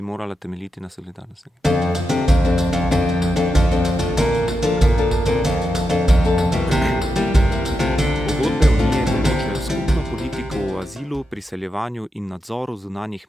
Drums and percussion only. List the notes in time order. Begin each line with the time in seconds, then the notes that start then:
1.65 pandeiro, maracas, surdo
1.82 pandeiro, maracas
1.95 pandeiro, maracas
2.09 pandeiro, maracas
2.28 pandeiro, maracas, surdo
2.45 pandeiro, maracas
2.58 pandeiro, maracas
2.73 pandeiro, maracas
2.92 pandeiro, maracas, surdo
3.09 pandeiro, maracas
3.22 pandeiro
3.36 pandeiro, maracas
3.55 pandeiro, maracas, surdo
3.71 pandeiro, maracas
3.85 pandeiro, maracas
3.99 pandeiro, maracas
4.17 pandeiro, maracas, surdo
4.34 pandeiro, maracas
4.48 pandeiro
4.62 pandeiro, maracas
4.81 pandeiro, maracas, surdo
4.98 pandeiro, maracas
5.11 pandeiro, surdo
5.26 pandeiro, maracas
5.44 pandeiro, maracas, surdo
5.62 pandeiro, maracas
5.75 pandeiro, maracas
5.90 pandeiro, maracas
6.08 pandeiro, maracas, surdo
6.25 pandeiro, maracas
6.38 pandeiro
6.52 pandeiro, maracas
6.71 pandeiro, maracas, surdo
6.88 pandeiro, maracas
7.02 pandeiro
7.16 pandeiro, maracas
7.35 pandeiro, maracas, surdo
7.52 pandeiro, maracas
7.65 pandeiro, maracas
7.80 pandeiro, maracas
7.98 pandeiro, maracas, surdo
8.15 pandeiro, maracas
8.29 pandeiro, maracas
8.43 pandeiro, maracas
8.62 pandeiro, maracas, surdo
8.79 pandeiro, maracas
8.92 pandeiro, maracas
9.07 pandeiro, maracas
9.25 pandeiro, maracas, surdo
9.42 pandeiro, maracas
9.55 pandeiro
9.70 pandeiro, maracas
9.88 pandeiro, maracas, surdo
10.05 pandeiro, maracas
10.18 pandeiro
10.33 pandeiro, maracas
10.51 pandeiro, maracas, surdo
10.68 pandeiro, maracas
10.82 pandeiro
10.96 pandeiro, tamborim, maracas
11.14 pandeiro, maracas, surdo
11.32 surdo, pandeiro, maracas
11.45 pandeiro, surdo
11.59 pandeiro, maracas, surdo